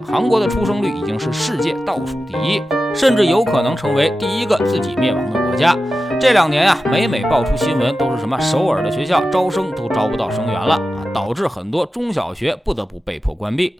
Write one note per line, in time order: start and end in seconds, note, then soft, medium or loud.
0.08 0.27 D3 medium
0.08 0.32 F#4 medium
0.27 0.45 C3 medium
0.45 0.64 A#2 medium
0.45 0.69 A#4 medium
0.64 0.83 C3 medium
0.84 1.07 D3 medium
0.84 1.02 A4 medium
1.02 1.26 G4 medium
1.21 1.45 D#3 medium
1.39 1.58 A4 medium
1.59 1.82 D3 medium
1.59 2.32 A#4 medium
1.97 2.20 C3 medium
2.34 2.57 D#3 medium
2.34 2.57 C5 medium
2.71 2.95 D3 medium
2.71 2.89 A#4 medium
2.71 2.94 D5 medium
2.90 3.09 G#4 medium
3.08 3.32 C3 medium
3.08 3.32 G4 medium
3.08 3.27 D#5 medium
3.27 3.46 F5 medium
3.46 3.70 A#2 medium
3.46 3.70 A#4 medium
3.46 3.70 D#5 medium
3.84 4.57 G#2 medium
3.84 4.08 G#4 medium
3.84 4.08 C5 medium
4.22 4.46 G#4 medium
4.22 4.46 A#4 medium
4.59 4.83 G2 medium
4.59 4.78 G4 medium
4.59 4.83 B4 medium
4.78 4.97 F4 medium
4.97 5.21 C3 medium
4.97 5.16 D#4 medium
4.97 5.21 D#5 medium
5.16 5.34 F4 medium
5.35 6.08 B2 medium
5.35 5.58 G4 medium
5.35 5.53 D5 medium
5.53 5.77 C5 medium
5.73 5.96 G#4 medium
5.91 6.10 D5 medium
6.10 6.34 C3 medium
6.10 6.34 G4 medium
6.10 6.84 D#5 medium
6.48 6.72 D3 medium
6.48 6.72 F4 medium
6.85 7.60 A#2 medium
6.85 7.09 G4 medium
6.85 7.09 G5 medium
7.23 7.48 A4 medium
7.23 7.42 F5 medium
7.43 7.62 D#5 medium
7.61 7.85 C3 medium
7.61 7.80 A#4 medium
7.61 7.85 D5 medium
7.80 7.99 C5 medium
7.99 8.23 D3 medium
7.99 8.24 A#4 medium
7.99 8.23 F5 medium
8.38 9.12 D#3 medium
8.38 8.62 D#4 medium
8.38 8.62 G5 medium
8.77 9.00 F4 medium
8.77 9.01 D#5 medium
9.15 9.89 D3 medium
9.15 9.38 F#4 medium
9.15 9.33 D5 medium
9.33 9.52 C5 medium
9.53 9.77 A#4 medium
9.72 9.90 C5 medium
9.90 10.14 C3 medium
9.90 10.09 A4 medium
9.90 10.14 D5 medium
10.10 10.33 G4 medium
10.28 10.52 A2 medium
10.28 10.52 D#5 medium
10.48 10.66 A4 medium
10.66 11.27 G2 medium
10.66 11.27 A#4 medium
10.66 10.90 D5 medium
11.05 11.27 C5 medium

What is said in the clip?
韩国的出生率已经是世界倒数第一。甚至有可能成为第一个自己灭亡的国家。这两年呀，每每爆出新闻，都是什么首尔的学校招生都招不到生源了啊，导致很多中小学不得不被迫关闭。